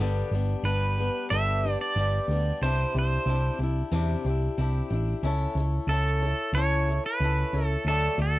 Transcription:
0.00 0.22 G1 medium
0.00 0.32 G2 medium
0.00 0.32 D3 medium
0.00 0.33 G3 medium
0.00 0.33 B3 medium
0.00 0.33 D4 medium
0.00 0.31 G4 loud
0.31 0.54 G1 medium
0.31 0.63 G3 soft
0.31 0.65 B3 medium
0.31 0.66 D4 medium
0.31 0.65 G4 medium
0.63 1.08 G1 medium
0.63 0.97 G3 medium
0.63 0.98 B3 medium
0.63 0.98 D4 medium
0.63 1.33 B4 medium
0.68 0.97 G4 medium
0.98 1.31 G3 soft
0.98 1.31 B3 soft
0.98 1.31 D4 soft
0.98 1.31 G4 soft
1.30 1.75 G1 medium
1.30 1.64 G2 medium
1.30 1.64 D3 medium
1.30 1.64 G3 medium
1.30 1.64 B3 medium
1.30 1.64 D4 medium
1.30 1.62 G4 medium
1.30 1.81 E5 loud
1.64 1.96 G3 soft
1.64 1.97 B3 soft
1.64 1.97 D4 soft
1.64 1.96 G4 medium
1.81 2.65 D5 medium
1.96 2.18 G1 medium
1.96 2.29 G3 medium
1.96 2.30 B3 medium
1.96 2.29 D4 medium
2.00 2.27 G4 medium
2.28 2.50 D2 medium
2.28 2.63 B3 soft
2.28 2.62 D4 soft
2.28 2.62 G4 soft
2.32 2.62 G3 soft
2.62 2.84 C2 medium
2.62 2.95 C3 medium
2.62 2.95 C4 medium
2.62 2.95 D4 medium
2.62 2.95 E4 medium
2.62 2.93 G4 medium
2.62 2.96 C5 medium
2.94 3.17 C2 medium
2.94 3.28 D4 soft
2.94 3.27 E4 soft
2.94 3.27 G4 medium
2.99 3.58 C5 medium
3.26 3.49 C2 medium
3.26 3.60 C4 medium
3.26 3.60 D4 medium
3.26 3.60 E4 medium
3.30 3.58 G4 medium
3.59 3.82 C2 medium
3.59 3.92 D4 soft
3.59 3.92 G4 medium
3.63 3.91 E4 soft
3.92 4.14 E2 medium
3.92 4.25 C3 medium
3.92 4.25 C4 medium
3.92 4.26 D4 medium
3.92 4.26 E4 medium
3.92 4.25 G4 medium
4.25 4.47 C2 medium
4.25 4.59 D4 medium
4.25 4.59 G4 medium
4.29 4.58 E4 soft
4.58 4.80 C2 medium
4.58 4.91 C4 medium
4.58 4.91 D4 medium
4.58 4.91 E4 medium
4.58 4.89 G4 medium
4.90 5.13 A1 medium
4.90 5.24 D4 medium
4.90 5.23 E4 soft
4.90 5.24 G4 medium
5.23 5.45 C#2 medium
5.23 5.56 C#4 medium
5.23 5.57 E4 medium
5.23 5.57 A4 medium
5.23 5.56 C#5 medium
5.55 5.78 C#2 medium
5.55 5.90 C#5 medium
5.59 5.88 E4 soft
5.59 5.89 A4 medium
5.87 6.32 C#2 medium
5.87 6.22 C#4 medium
5.87 6.22 E4 medium
5.87 6.57 A4 medium
5.87 6.23 A4 medium
5.92 6.21 C#5 medium
6.22 6.55 E4 soft
6.22 6.55 A4 soft
6.22 6.55 C#5 medium
6.53 6.98 C#2 medium
6.53 6.88 C#4 medium
6.53 6.88 E4 medium
6.53 6.89 A4 medium
6.53 7.06 C#5 loud
6.57 6.87 C#5 medium
6.88 7.22 E4 soft
6.88 7.22 A4 soft
6.88 7.21 C#5 soft
7.06 7.67 B4 medium
7.20 7.43 C#2 medium
7.20 7.54 C#4 medium
7.20 7.55 E4 medium
7.20 7.55 A4 medium
7.25 7.53 C#5 medium
7.53 7.75 C#2 medium
7.53 7.87 A4 soft
7.53 7.86 C#5 soft
7.58 7.88 E4 soft
7.67 7.88 A4 medium
7.85 8.07 D2 medium
7.85 8.20 D3 medium
7.85 8.20 F#3 medium
7.85 8.20 A3 medium
7.85 8.20 D4 medium
7.85 8.21 A4 medium
7.89 8.20 F#4 medium
7.89 8.18 D5 medium
8.18 8.39 D2 medium
8.18 8.39 D4 soft
8.18 8.39 F#4 soft
8.18 8.39 A4 medium
8.18 8.39 D5 medium
8.22 8.39 A3 soft

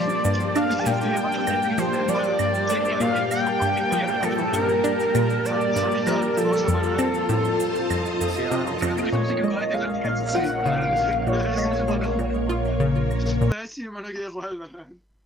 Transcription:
0.00 0.23 F3 medium
0.00 6.68 G3 medium
0.00 6.68 A#3 medium
0.00 6.68 G4 medium
0.00 0.58 D5 loud
0.00 9.14 A5 medium
0.09 cabasa soft
0.25 0.54 G2 medium
0.25 cabasa medium
0.40 cabasa soft
0.56 0.68 D4 loud
0.56 0.81 F5 loud
0.56 cabasa medium
0.56 claves medium
0.71 cabasa soft
0.79 0.88 A5 medium
0.86 1.07 A#2 loud
0.86 1.80 G5 loud
0.86 cabasa medium
1.01 cabasa soft
1.17 cabasa medium
1.32 cabasa soft
1.47 1.60 G2 medium
1.47 cabasa medium
1.47 claves medium
1.63 cabasa soft
1.78 1.91 F3 medium
1.78 2.10 C5 loud
1.78 cabasa medium
1.93 cabasa soft
2.08 2.38 F3 medium
2.08 3.02 D5 loud
2.08 cabasa medium
2.24 cabasa soft
2.39 2.68 G2 medium
2.39 cabasa medium
2.39 claves medium
2.54 cabasa soft
2.70 2.82 D4 loud
2.70 cabasa medium
2.85 cabasa soft
3.00 3.21 A#2 loud
3.00 3.31 F5 loud
3.00 cabasa medium
3.16 cabasa soft
3.31 4.25 G5 loud
3.31 cabasa medium
3.31 claves medium
3.46 cabasa soft
3.62 3.74 G2 medium
3.62 cabasa medium
3.77 cabasa soft
3.92 4.05 F3 medium
3.92 cabasa medium
4.08 cabasa soft
4.23 4.52 F3 medium
4.23 4.53 A4 medium
4.23 cabasa medium
4.23 claves medium
4.38 cabasa soft
4.53 4.83 G2 medium
4.53 5.47 A#4 loud
4.53 cabasa medium
4.69 cabasa soft
4.84 4.97 D4 loud
4.84 cabasa medium
5.00 cabasa soft
5.15 5.36 A#2 loud
5.15 cabasa medium
5.15 claves medium
5.30 cabasa soft
5.46 6.08 D5 loud
5.46 cabasa medium
5.61 cabasa soft
5.76 5.89 G2 medium
5.76 cabasa medium
5.92 cabasa soft
6.07 6.19 F3 medium
6.07 6.39 A#4 medium
6.07 cabasa medium
6.07 claves medium
6.22 cabasa soft
6.37 6.66 F3 medium
6.37 8.52 A4 medium
6.37 cabasa medium
6.53 cabasa soft
6.68 6.97 F2 medium
6.68 11.01 F4 medium
6.68 cabasa medium
6.83 cabasa soft
6.99 7.11 C4 loud
6.99 9.13 C5 medium
6.99 cabasa medium
6.99 claves medium
7.14 cabasa soft
7.29 7.50 A2 loud
7.29 9.13 A5 medium
7.29 cabasa medium
7.45 cabasa soft
7.60 cabasa medium
7.75 10.02 D#5 loud
7.75 cabasa soft
7.90 8.03 F2 medium
7.90 cabasa medium
7.90 claves medium
8.06 cabasa soft
8.21 8.34 F2 medium
8.21 cabasa medium
8.36 cabasa soft
8.51 8.72 C3 loud
8.51 cabasa medium
8.67 cabasa soft
8.82 9.03 F2 loud
8.82 cabasa medium
8.82 claves medium
8.98 cabasa soft
9.12 13.52 A#1 medium
9.12 9.25 A#2 medium
9.12 13.52 A#3 medium
9.12 9.45 C#5 medium
9.12 13.52 C6 medium
9.12 cabasa medium
9.28 cabasa soft
9.37 13.52 C#5 medium
9.42 9.56 G#3 medium
9.42 13.52 A#4 medium
9.42 9.75 D#5 medium
9.42 cabasa medium
9.42 claves medium
9.59 cabasa soft
9.74 10.03 G#3 medium
9.74 10.37 F5 loud
9.74 cabasa medium
9.89 cabasa soft
10.04 10.34 A#2 medium
10.04 cabasa medium
10.20 cabasa soft
10.35 10.48 F4 loud
10.35 10.68 F#5 loud
10.35 cabasa medium
10.35 claves medium
10.50 cabasa soft
10.66 10.87 C#3 loud
10.66 11.29 F5 loud
10.66 cabasa medium
10.81 cabasa soft
10.96 cabasa medium
11.12 cabasa soft
11.27 11.39 A#2 medium
11.27 12.19 C#5 medium
11.27 cabasa medium
11.27 claves medium
11.43 cabasa soft
11.57 11.70 G#3 medium
11.57 cabasa medium
11.73 cabasa soft
11.88 12.17 G#3 medium
11.88 cabasa medium
12.04 cabasa soft
12.19 12.48 A#2 medium
12.19 cabasa medium
12.19 claves medium
12.34 cabasa soft
12.49 12.62 F4 loud
12.49 cabasa medium
12.65 cabasa soft
12.80 13.01 C#3 loud
12.80 cabasa medium
12.96 cabasa soft
13.11 cabasa medium
13.11 claves medium
13.26 cabasa soft
13.41 13.52 A#2 medium
13.41 cabasa medium

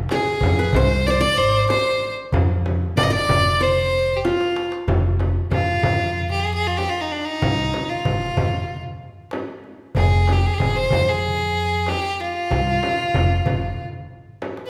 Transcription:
0.09 0.77 G#4 medium
0.09 1.33 G#4 medium
0.09 darbuka tek medium
0.09 frame drum medium
0.41 0.67 F2 medium
0.41 darbuka dum medium
0.41 frame drum medium
0.59 0.82 B4 medium
0.73 1.23 C2 medium
0.73 1.08 C5 loud
0.73 1.70 C5 medium
0.73 darbuka dum medium
0.73 frame drum medium
1.05 1.12 D5 loud
1.05 1.20 D5 medium
1.05 darbuka ka soft
1.10 1.22 C5 medium
1.21 2.19 D5 medium
1.21 1.39 D5 loud
1.21 darbuka ka soft
1.37 1.62 G#1 medium
1.37 1.69 C5 loud
1.69 2.14 C5 medium
1.69 2.76 C5 medium
1.69 darbuka tek medium
1.69 frame drum medium
2.01 darbuka ka soft
2.17 darbuka ka soft
2.32 2.83 F2 medium
2.32 darbuka dum medium
2.32 frame drum medium
2.50 darbuka ka soft
2.66 darbuka tek medium
2.66 frame drum medium
2.96 3.21 F1 medium
2.96 3.05 D5 medium
2.96 3.10 D5 medium
2.96 darbuka dum medium
2.96 frame drum loud
3.03 3.14 D#5 medium
3.10 4.09 D5 medium
3.10 3.64 D5 loud
3.29 4.28 F1 medium
3.29 frame drum medium
3.29 darbuka dum medium
3.46 darbuka ka soft
3.60 4.66 C5 medium
3.60 4.18 C5 medium
3.60 darbuka ka soft
3.77 darbuka ka soft
4.17 4.27 G4 soft
4.25 5.59 F4 medium
4.25 4.73 F4 medium
4.25 darbuka tek medium
4.25 frame drum medium
4.41 darbuka ka medium
4.56 darbuka tek medium
4.72 darbuka ka medium
4.88 5.37 F1 medium
4.88 darbuka dum medium
4.88 frame drum medium
5.20 darbuka tek medium
5.20 frame drum medium
5.51 5.76 F1 medium
5.51 6.27 F4 medium
5.51 darbuka dum medium
5.51 frame drum medium
5.83 6.83 F2 medium
5.83 frame drum medium
5.83 darbuka dum medium
6.16 darbuka ka soft
6.31 6.41 G4 medium
6.40 6.54 G#4 medium
6.54 6.68 G#4 medium
6.67 6.79 F4 medium
6.78 6.91 G4 medium
6.78 darbuka tek medium
6.78 frame drum medium
6.89 7.02 F4 medium
7.00 7.13 D#4 medium
7.11 7.26 D4 medium
7.11 darbuka ka soft
7.25 7.90 D#4 medium
7.42 7.67 C2 medium
7.42 darbuka dum medium
7.42 frame drum medium
7.74 darbuka tek medium
7.74 frame drum medium
7.89 8.81 F4 medium
8.05 8.31 F1 medium
8.05 frame drum medium
8.05 darbuka dum medium
8.37 8.63 F1 medium
8.37 darbuka dum medium
8.37 frame drum medium
8.69 darbuka ka soft
9.31 darbuka tek medium
9.31 frame drum medium
9.64 darbuka ka soft
9.95 10.46 F1 medium
9.95 10.34 G#4 medium
9.95 darbuka dum medium
9.95 frame drum medium
10.28 darbuka tek medium
10.28 frame drum medium
10.32 10.48 G4 medium
10.46 10.55 G#4 medium
10.54 10.60 G4 medium
10.58 10.85 F1 medium
10.58 10.77 G#4 medium
10.58 darbuka dum medium
10.58 frame drum medium
10.76 11.10 C5 medium
10.90 11.92 F2 medium
10.90 darbuka dum medium
10.90 frame drum medium
11.09 11.90 G#4 medium
11.23 darbuka ka soft
11.86 12.22 G4 medium
11.86 darbuka tek medium
11.86 frame drum medium
12.19 13.86 F4 medium
12.19 darbuka ka soft
12.51 12.76 C2 medium
12.51 darbuka dum medium
12.51 frame drum medium
12.67 darbuka ka soft
12.83 darbuka tek medium
12.83 frame drum medium
13.14 13.39 F1 medium
13.14 darbuka dum medium
13.14 frame drum medium
13.46 13.72 F1 medium
13.46 darbuka dum medium
13.46 frame drum medium
13.62 darbuka ka soft
13.78 darbuka ka soft
13.93 darbuka ka soft
14.42 darbuka tek medium
14.42 frame drum medium
14.57 darbuka ka medium
14.66 14.69 B4 medium

